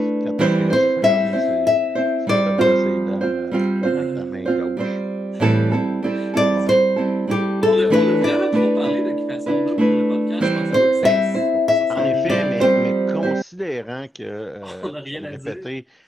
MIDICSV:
0, 0, Header, 1, 3, 480
1, 0, Start_track
1, 0, Tempo, 626305
1, 307, Time_signature, 4, 2, 24, 8
1, 10289, End_track
2, 0, Start_track
2, 0, Title_t, "Nylon-string guitar"
2, 0, Program_c, 0, 24
2, 558, Note_on_c, 0, 72, 86
2, 792, Note_off_c, 0, 72, 0
2, 796, Note_on_c, 0, 76, 101
2, 1269, Note_off_c, 0, 76, 0
2, 1278, Note_on_c, 0, 76, 94
2, 1755, Note_off_c, 0, 76, 0
2, 1758, Note_on_c, 0, 74, 91
2, 1996, Note_off_c, 0, 74, 0
2, 1999, Note_on_c, 0, 72, 89
2, 3403, Note_off_c, 0, 72, 0
2, 4881, Note_on_c, 0, 74, 101
2, 5121, Note_off_c, 0, 74, 0
2, 5126, Note_on_c, 0, 72, 97
2, 5604, Note_on_c, 0, 67, 82
2, 5610, Note_off_c, 0, 72, 0
2, 5842, Note_off_c, 0, 67, 0
2, 5847, Note_on_c, 0, 69, 93
2, 6060, Note_off_c, 0, 69, 0
2, 6082, Note_on_c, 0, 71, 90
2, 6313, Note_off_c, 0, 71, 0
2, 6316, Note_on_c, 0, 74, 91
2, 7720, Note_off_c, 0, 74, 0
2, 8233, Note_on_c, 0, 72, 86
2, 8467, Note_off_c, 0, 72, 0
2, 8470, Note_on_c, 0, 76, 101
2, 8944, Note_off_c, 0, 76, 0
2, 8953, Note_on_c, 0, 76, 94
2, 9421, Note_off_c, 0, 76, 0
2, 9424, Note_on_c, 0, 74, 90
2, 9664, Note_off_c, 0, 74, 0
2, 9667, Note_on_c, 0, 72, 94
2, 10289, Note_off_c, 0, 72, 0
2, 10289, End_track
3, 0, Start_track
3, 0, Title_t, "Nylon-string guitar"
3, 0, Program_c, 1, 24
3, 0, Note_on_c, 1, 57, 62
3, 0, Note_on_c, 1, 62, 65
3, 0, Note_on_c, 1, 64, 72
3, 0, Note_on_c, 1, 71, 74
3, 298, Note_on_c, 1, 52, 92
3, 300, Note_off_c, 1, 57, 0
3, 302, Note_off_c, 1, 62, 0
3, 303, Note_on_c, 1, 55, 83
3, 305, Note_on_c, 1, 60, 101
3, 307, Note_off_c, 1, 64, 0
3, 310, Note_on_c, 1, 64, 93
3, 312, Note_off_c, 1, 71, 0
3, 315, Note_on_c, 1, 72, 99
3, 527, Note_off_c, 1, 72, 0
3, 536, Note_on_c, 1, 72, 53
3, 538, Note_off_c, 1, 64, 0
3, 543, Note_off_c, 1, 52, 0
3, 545, Note_off_c, 1, 55, 0
3, 547, Note_off_c, 1, 60, 0
3, 547, Note_on_c, 1, 64, 45
3, 558, Note_on_c, 1, 60, 49
3, 781, Note_off_c, 1, 60, 0
3, 782, Note_off_c, 1, 72, 0
3, 782, Note_on_c, 1, 55, 56
3, 787, Note_off_c, 1, 64, 0
3, 790, Note_on_c, 1, 60, 57
3, 797, Note_on_c, 1, 64, 71
3, 805, Note_on_c, 1, 72, 61
3, 1009, Note_off_c, 1, 72, 0
3, 1018, Note_on_c, 1, 72, 53
3, 1020, Note_off_c, 1, 64, 0
3, 1025, Note_off_c, 1, 55, 0
3, 1029, Note_off_c, 1, 60, 0
3, 1029, Note_on_c, 1, 64, 46
3, 1039, Note_on_c, 1, 60, 43
3, 1494, Note_off_c, 1, 72, 0
3, 1497, Note_on_c, 1, 72, 60
3, 1500, Note_off_c, 1, 64, 0
3, 1509, Note_on_c, 1, 64, 47
3, 1518, Note_off_c, 1, 60, 0
3, 1521, Note_on_c, 1, 60, 43
3, 1738, Note_off_c, 1, 60, 0
3, 1739, Note_on_c, 1, 55, 64
3, 1742, Note_off_c, 1, 72, 0
3, 1745, Note_off_c, 1, 64, 0
3, 1747, Note_on_c, 1, 60, 58
3, 1755, Note_on_c, 1, 64, 61
3, 1759, Note_on_c, 1, 72, 67
3, 1969, Note_off_c, 1, 72, 0
3, 1976, Note_off_c, 1, 60, 0
3, 1978, Note_on_c, 1, 72, 67
3, 1980, Note_off_c, 1, 64, 0
3, 1983, Note_off_c, 1, 55, 0
3, 1983, Note_on_c, 1, 65, 68
3, 1986, Note_on_c, 1, 60, 60
3, 1992, Note_on_c, 1, 55, 58
3, 1996, Note_on_c, 1, 53, 55
3, 2456, Note_off_c, 1, 72, 0
3, 2459, Note_on_c, 1, 72, 56
3, 2463, Note_off_c, 1, 65, 0
3, 2472, Note_off_c, 1, 53, 0
3, 2472, Note_on_c, 1, 65, 50
3, 2478, Note_off_c, 1, 60, 0
3, 2481, Note_on_c, 1, 60, 43
3, 2495, Note_off_c, 1, 55, 0
3, 2694, Note_on_c, 1, 55, 62
3, 2695, Note_off_c, 1, 60, 0
3, 2703, Note_off_c, 1, 65, 0
3, 2703, Note_off_c, 1, 72, 0
3, 2704, Note_on_c, 1, 60, 72
3, 2712, Note_on_c, 1, 65, 69
3, 2717, Note_on_c, 1, 72, 73
3, 2926, Note_off_c, 1, 72, 0
3, 2935, Note_on_c, 1, 72, 64
3, 2941, Note_off_c, 1, 55, 0
3, 2941, Note_off_c, 1, 65, 0
3, 2946, Note_off_c, 1, 60, 0
3, 2950, Note_on_c, 1, 65, 51
3, 2957, Note_on_c, 1, 60, 51
3, 3411, Note_off_c, 1, 72, 0
3, 3414, Note_on_c, 1, 72, 58
3, 3421, Note_off_c, 1, 65, 0
3, 3430, Note_on_c, 1, 65, 56
3, 3438, Note_off_c, 1, 60, 0
3, 3441, Note_on_c, 1, 60, 47
3, 3654, Note_on_c, 1, 55, 61
3, 3657, Note_off_c, 1, 60, 0
3, 3661, Note_off_c, 1, 72, 0
3, 3662, Note_off_c, 1, 65, 0
3, 3667, Note_on_c, 1, 60, 61
3, 3671, Note_on_c, 1, 65, 62
3, 3681, Note_on_c, 1, 72, 70
3, 4137, Note_on_c, 1, 45, 81
3, 4143, Note_on_c, 1, 52, 80
3, 4144, Note_off_c, 1, 55, 0
3, 4147, Note_off_c, 1, 60, 0
3, 4147, Note_on_c, 1, 55, 91
3, 4149, Note_off_c, 1, 65, 0
3, 4150, Note_on_c, 1, 60, 96
3, 4152, Note_off_c, 1, 72, 0
3, 4153, Note_on_c, 1, 64, 90
3, 4155, Note_on_c, 1, 69, 95
3, 4372, Note_off_c, 1, 69, 0
3, 4381, Note_on_c, 1, 69, 55
3, 4382, Note_off_c, 1, 45, 0
3, 4382, Note_off_c, 1, 64, 0
3, 4385, Note_off_c, 1, 52, 0
3, 4387, Note_off_c, 1, 55, 0
3, 4389, Note_off_c, 1, 60, 0
3, 4392, Note_on_c, 1, 64, 57
3, 4398, Note_on_c, 1, 60, 52
3, 4404, Note_on_c, 1, 55, 47
3, 4609, Note_off_c, 1, 55, 0
3, 4618, Note_on_c, 1, 55, 64
3, 4619, Note_off_c, 1, 60, 0
3, 4623, Note_off_c, 1, 64, 0
3, 4624, Note_off_c, 1, 69, 0
3, 4628, Note_on_c, 1, 60, 71
3, 4633, Note_on_c, 1, 64, 65
3, 4642, Note_on_c, 1, 69, 67
3, 4847, Note_off_c, 1, 69, 0
3, 4856, Note_on_c, 1, 69, 54
3, 4858, Note_off_c, 1, 64, 0
3, 4862, Note_off_c, 1, 55, 0
3, 4863, Note_off_c, 1, 60, 0
3, 4867, Note_on_c, 1, 64, 49
3, 4873, Note_on_c, 1, 60, 46
3, 4883, Note_on_c, 1, 55, 44
3, 5333, Note_off_c, 1, 69, 0
3, 5336, Note_on_c, 1, 69, 46
3, 5344, Note_off_c, 1, 64, 0
3, 5346, Note_off_c, 1, 60, 0
3, 5347, Note_on_c, 1, 64, 50
3, 5349, Note_off_c, 1, 55, 0
3, 5355, Note_on_c, 1, 60, 45
3, 5358, Note_on_c, 1, 55, 43
3, 5566, Note_off_c, 1, 55, 0
3, 5575, Note_off_c, 1, 60, 0
3, 5576, Note_on_c, 1, 55, 60
3, 5581, Note_off_c, 1, 69, 0
3, 5582, Note_off_c, 1, 64, 0
3, 5584, Note_on_c, 1, 60, 59
3, 5591, Note_on_c, 1, 64, 64
3, 5596, Note_on_c, 1, 69, 64
3, 6056, Note_on_c, 1, 52, 75
3, 6058, Note_off_c, 1, 55, 0
3, 6061, Note_on_c, 1, 57, 75
3, 6063, Note_off_c, 1, 60, 0
3, 6066, Note_off_c, 1, 64, 0
3, 6066, Note_on_c, 1, 62, 79
3, 6068, Note_off_c, 1, 69, 0
3, 6069, Note_on_c, 1, 64, 85
3, 6071, Note_on_c, 1, 71, 80
3, 6285, Note_off_c, 1, 71, 0
3, 6294, Note_on_c, 1, 71, 52
3, 6301, Note_off_c, 1, 52, 0
3, 6301, Note_off_c, 1, 64, 0
3, 6303, Note_off_c, 1, 57, 0
3, 6306, Note_off_c, 1, 62, 0
3, 6311, Note_on_c, 1, 64, 49
3, 6320, Note_on_c, 1, 62, 43
3, 6531, Note_off_c, 1, 62, 0
3, 6533, Note_on_c, 1, 57, 60
3, 6538, Note_off_c, 1, 64, 0
3, 6540, Note_off_c, 1, 71, 0
3, 6540, Note_on_c, 1, 62, 65
3, 6547, Note_on_c, 1, 64, 60
3, 6556, Note_on_c, 1, 71, 68
3, 6764, Note_off_c, 1, 71, 0
3, 6774, Note_on_c, 1, 71, 61
3, 6776, Note_off_c, 1, 64, 0
3, 6779, Note_off_c, 1, 57, 0
3, 6783, Note_off_c, 1, 62, 0
3, 6786, Note_on_c, 1, 64, 54
3, 6798, Note_on_c, 1, 62, 46
3, 7243, Note_off_c, 1, 71, 0
3, 7252, Note_on_c, 1, 71, 52
3, 7262, Note_off_c, 1, 64, 0
3, 7265, Note_on_c, 1, 64, 56
3, 7267, Note_off_c, 1, 62, 0
3, 7277, Note_on_c, 1, 62, 50
3, 7493, Note_off_c, 1, 62, 0
3, 7493, Note_on_c, 1, 57, 58
3, 7498, Note_off_c, 1, 71, 0
3, 7500, Note_off_c, 1, 64, 0
3, 7502, Note_on_c, 1, 62, 65
3, 7509, Note_on_c, 1, 64, 69
3, 7517, Note_on_c, 1, 71, 65
3, 7973, Note_on_c, 1, 52, 78
3, 7975, Note_off_c, 1, 57, 0
3, 7978, Note_on_c, 1, 55, 82
3, 7979, Note_off_c, 1, 62, 0
3, 7980, Note_off_c, 1, 64, 0
3, 7982, Note_on_c, 1, 60, 95
3, 7983, Note_on_c, 1, 64, 92
3, 7984, Note_off_c, 1, 71, 0
3, 7987, Note_on_c, 1, 72, 89
3, 8210, Note_off_c, 1, 72, 0
3, 8219, Note_off_c, 1, 52, 0
3, 8219, Note_on_c, 1, 72, 58
3, 8221, Note_off_c, 1, 55, 0
3, 8222, Note_off_c, 1, 64, 0
3, 8224, Note_off_c, 1, 60, 0
3, 8231, Note_on_c, 1, 64, 49
3, 8243, Note_on_c, 1, 60, 41
3, 8452, Note_off_c, 1, 60, 0
3, 8452, Note_on_c, 1, 55, 62
3, 8460, Note_off_c, 1, 64, 0
3, 8461, Note_on_c, 1, 60, 62
3, 8462, Note_off_c, 1, 72, 0
3, 8469, Note_on_c, 1, 64, 62
3, 8478, Note_on_c, 1, 72, 63
3, 8685, Note_off_c, 1, 72, 0
3, 8694, Note_on_c, 1, 72, 52
3, 8698, Note_off_c, 1, 55, 0
3, 8698, Note_off_c, 1, 64, 0
3, 8703, Note_off_c, 1, 60, 0
3, 8707, Note_on_c, 1, 64, 51
3, 8718, Note_on_c, 1, 60, 46
3, 9170, Note_off_c, 1, 72, 0
3, 9173, Note_on_c, 1, 72, 50
3, 9178, Note_off_c, 1, 64, 0
3, 9187, Note_on_c, 1, 64, 45
3, 9195, Note_off_c, 1, 60, 0
3, 9198, Note_on_c, 1, 60, 39
3, 9413, Note_on_c, 1, 55, 56
3, 9414, Note_off_c, 1, 60, 0
3, 9419, Note_off_c, 1, 72, 0
3, 9422, Note_off_c, 1, 64, 0
3, 9423, Note_on_c, 1, 60, 57
3, 9431, Note_on_c, 1, 64, 59
3, 9438, Note_on_c, 1, 72, 64
3, 9647, Note_off_c, 1, 72, 0
3, 9656, Note_off_c, 1, 60, 0
3, 9656, Note_on_c, 1, 72, 66
3, 9658, Note_off_c, 1, 64, 0
3, 9659, Note_off_c, 1, 55, 0
3, 9661, Note_on_c, 1, 67, 56
3, 9665, Note_on_c, 1, 60, 63
3, 9670, Note_on_c, 1, 55, 59
3, 9673, Note_on_c, 1, 53, 55
3, 10134, Note_off_c, 1, 72, 0
3, 10137, Note_on_c, 1, 72, 50
3, 10148, Note_off_c, 1, 67, 0
3, 10149, Note_off_c, 1, 53, 0
3, 10151, Note_on_c, 1, 67, 46
3, 10159, Note_off_c, 1, 60, 0
3, 10162, Note_on_c, 1, 60, 42
3, 10289, Note_off_c, 1, 55, 0
3, 10289, Note_off_c, 1, 60, 0
3, 10289, Note_off_c, 1, 67, 0
3, 10289, Note_off_c, 1, 72, 0
3, 10289, End_track
0, 0, End_of_file